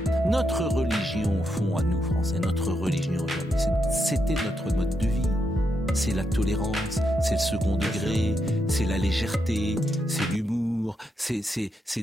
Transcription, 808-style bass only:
\new Staff \with { instrumentName = "808-style bass" } { \clef bass \time 4/4 \key cis \phrygian \tempo 4 = 139 cis,8 cis,8. e,16 cis,8 cis16. cis,16. e,8 gis,16 gis,8 | cis,8. cis,8 gis,16 e,4 cis4. | fis,,8 fis,,8 r8 fis,,8 cis8. fis,,8. fis,,8 | fis,,8 fis,16 fis,,8 gis,,16 cis,8 gis,,8 a,,4. |
cis,8 cis,8. e,16 cis,8 cis16. cis,16. e,8 gis,16 gis,8 | cis,8. cis,8 gis,16 e,4 cis4. | }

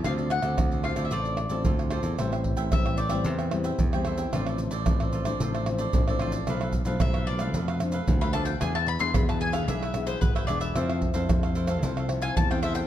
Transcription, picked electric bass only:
\new Staff \with { instrumentName = "Picked electric bass" } { \clef bass \time 4/4 \key d \minor \tempo 4 = 112 d,8. d,16 d,8. d,16 a,,8. a,,16 d,8. e,16 | \key a \minor a,,8. a,,16 a,,4 e,4 e,4 | a,,8. a,,16 r4 a,,4 a,,4 | b,,8. b,,16 b,,4 f,4 d,4 |
e,8. e,16 e,4 b,,4 gis,,8 e,,8 | f,8. f,16 f,4 c,4 e,4 | }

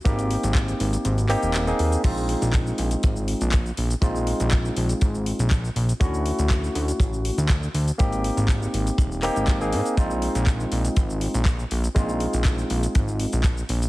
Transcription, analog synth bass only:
\new Staff \with { instrumentName = "Analog synth bass" } { \clef bass \time 4/4 \key aes \lydian \tempo 4 = 121 aes,,8 r16 aes,,8 r16 aes,,16 r16 aes,,8 r16 ees,,8 r16 ees,16 r16 | bes,,8 r16 bes,,8 r16 bes,,16 r16 aes,,8 r16 bes,,8 r16 bes,,16 r16 | bes,,8 r16 bes,,8 r16 bes,,16 r16 aes,,8 r16 bes,,8 r16 bes,,16 r16 | d,8 r16 d,8 r16 d,16 r16 a,,8 r16 d,8 r16 d,16 r16 |
aes,,8 r16 aes,,8 r16 aes,,16 r16 ees,,8 r16 aes,,8. aes,16 r16 | bes,,8 r16 bes,,8 r16 bes,,16 r16 aes,,8 r16 bes,,8 r16 bes,,16 r16 | bes,,8 r16 bes,,8 r16 bes,,16 r16 aes,,8 r16 bes,,8 r16 bes,,16 r16 | }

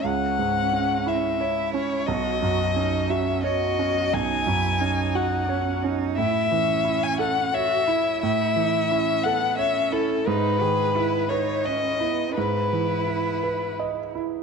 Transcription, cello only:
\new Staff \with { instrumentName = "Cello" } { \time 3/4 \key e \major \tempo 4 = 88 cis'2 e'4 | fis'8 fis'8 dis'8 cis'8 fis'4 | dis'8 e'8 dis'4 cis'8 dis'8 | e'8 cis'4. fis'8 e'8~ |
e'4 cis'8 b8 cis'4 | dis'8 gis'8 e'8 dis'8 cis'8 b8 | e'2~ e'8 r8 | }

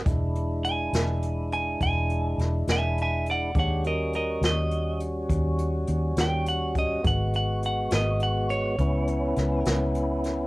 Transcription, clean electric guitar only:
\new Staff \with { instrumentName = "Clean electric guitar" } { \time 12/8 \key e \lydian \tempo 4. = 69 r4 gis''4. gis''8 gis''4 r8 <e'' gis''>8 <e'' gis''>8 <d'' fis''>8 | <cis'' fis''>8 <ais' dis''>8 <ais' dis''>8 dis''4 r2 g''8 fis''8 dis''8 | fis''8 fis''8 fis''8 dis''8 fis''8 cis''2 r4. | }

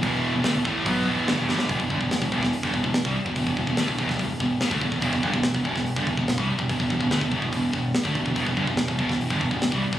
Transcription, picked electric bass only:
\new Staff \with { instrumentName = "Picked electric bass" } { \clef bass \time 4/4 \key e \minor \tempo 4 = 144 e,,8. e,,16 d,16 e,,16 a,,8 b,,8 e,,8 g,,16 e,,16 g,,8 | e,,16 e,,16 g,,16 e,,8 e,,16 e,,16 e,,8 g,,16 e,,16 e,,8 c,16 r16 e,,16 | e,,16 e,,16 e,,16 e,,16 d,16 e,,16 e,,16 e,,16 e,,8 e,,8 r16 d,16 e,,16 e,,16 | e,,16 e,,16 g,,16 e,,8 e,,16 e,,16 e,,8 g,,16 e,,16 e,,8 c,16 r16 e,,16 |
e,,16 e,,16 e,,16 e,,16 d,16 e,,16 e,,16 e,,16 e,,8 e,,8 r16 d,16 e,,16 e,,16 | e,,16 e,,16 g,,16 e,,8 e,,16 e,,16 e,,8 g,,16 e,,16 e,,8 c,16 r16 e,,16 | }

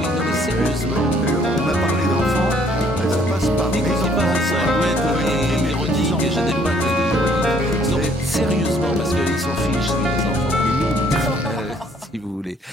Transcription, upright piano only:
\new Staff \with { instrumentName = "Upright piano" } { \time 4/4 \key bes \minor \tempo 4 = 195 r8. <aes ces' ees'>8. r16 <aes ces' ees'>16 r4 <aes c' d'>8. r16 | <ges aes des' f'>4 r16 <ges aes des' f'>8. r8 <ges aes des' f'>8. r16 <ges aes des' ges'>8 | r8. <a cis' dis'>8. r16 <a cis' dis'>8. r8 <a cis' dis'>8. r16 | <aes c' des' ees'>4 r16 <aes c' des' ees'>8. r8 <aes c' des' ees'>8. r16 <aes c' des' ees'>8~ |
<aes c' des' ees'>8 r16 <aes c' des' ees'>8. r16 <aes c' des' ees'>16 r4 <fis aes d'>8. r16 | <f ges des'>4 r16 <f ges des'>8. r4 <ees ges a des'>8. r16 | <des aes c'>4 r16 <des aes c'>8. r4 <ges a des' ees'>8. r16 | <ges des' f'>4 r16 <ges des' f'>8. r4 <ges a des' ees'>8. r16 |
<aes c' des'>4 r16 <aes c' des'>8. r4 <ges a des' ees'>8. r16 | <des aes c'>8 r2. r8 | }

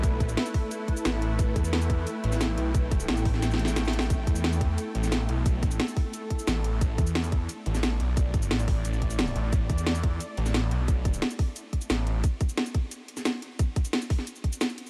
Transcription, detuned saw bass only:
\new Staff \with { instrumentName = "Detuned saw bass" } { \clef bass \time 4/4 \key c \major \tempo 4 = 177 b,,4 r2 a,,4 | a,,8 e,4. r8 a,,4 b,,8~ | b,,4 a,,4 a,,4 a,,4 | a,,8 e,4. r8 a,,4 b,,8~ |
b,,4 r2 a,,4 | a,,8 e,4. r8 a,,4 b,,8~ | b,,4 a,,4 a,,4. a,,8 | a,,8 e,4. r8 a,,4 b,,8~ |
b,,4 r2 a,,4 | r1 | r1 | }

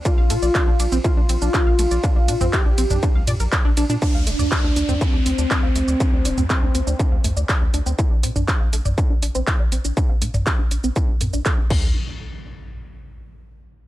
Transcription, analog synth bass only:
\new Staff \with { instrumentName = "Analog synth bass" } { \clef bass \time 4/4 \key d \minor \tempo 4 = 121 r16 bes,,16 bes,16 bes,,16 r16 bes,,16 bes,,16 bes,,16 r16 bes,,16 bes,,16 bes,,16 r16 bes,,16 bes,,16 bes,,16 | r16 bes,,16 bes,16 bes,,16 r16 bes,,16 bes,,16 bes,,16 r16 c,16 bes,16 bes,,16 r16 bes,,16 bes,,16 bes,16 | r16 d,16 d,,16 d,16 r16 d,16 d,16 d,16 r16 d,16 d,16 d,16 r16 d,16 d,16 d,16 | r16 d,16 d,,16 d,16 r16 d,16 d,16 d,16 r16 d,16 d,16 d,16 r16 d,16 d,16 d,16 |
r16 bes,,16 bes,16 bes,,16 r16 bes,,16 bes,,16 bes,,16 r16 bes,,16 bes,,16 bes,,16 r16 bes,,16 bes,,16 bes,,16 | r16 bes,,16 bes,16 bes,,16 r16 bes,,16 bes,,16 bes,,16 r16 bes,,16 bes,16 bes,,16 r16 bes,,16 d,8 | r1 | }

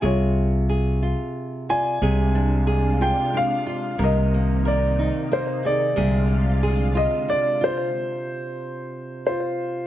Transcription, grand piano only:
\new Staff \with { instrumentName = "Grand piano" } { \time 3/4 \key c \minor \tempo 4 = 91 << { des''4. r4 aes''8~ | aes''4. g''8 f''4 | ees''4 d''4 c''8 d''8~ | d''4. ees''8 d''8 c''8~ |
c''2 c''4 | } \\ { f'4. r4 d''8~ | d''4. r4. | bes'4. r4 aes'8~ | aes'4. r4 f'8~ |
f'2 f'4 | } >> }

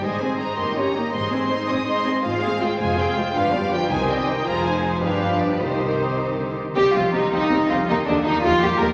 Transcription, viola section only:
\new Staff \with { instrumentName = "Viola section" } { \time 6/8 \key aes \lydian \tempo 4. = 108 << { ees'8 c'8 ees'8 ees'8 g'8 ees'8 | ees'8 c'8 ees'8 c'8 ees'8 c'8 | \key c \minor f'8 aes'8 f'8 f'8 aes'8 f'8 | d'8 b8 d'8 ees'8 c'8 ees'8 |
f'8. ees'8. d'4. | ees'2~ ees'8 r8 | g'8 g'8 g'8 g'8 g'8 g'8 | g'8 g'8 g'8 g'8 g'8 g'8 | } \\ { aes8 c'8 aes8 bes8 des'8 bes8 | aes8 c'8 aes8 c'8 aes8 c'8 | aes8 c'8 aes8 aes8 c'8 aes8 | f8 g8 f8 ees8 g8 ees8 |
f4. f4. | ees2~ ees8 r8 | c'8 c'8 c'8 c'8 c'8 c'8 | bes8 bes8 bes8 bes8 bes8 bes8 | } >> }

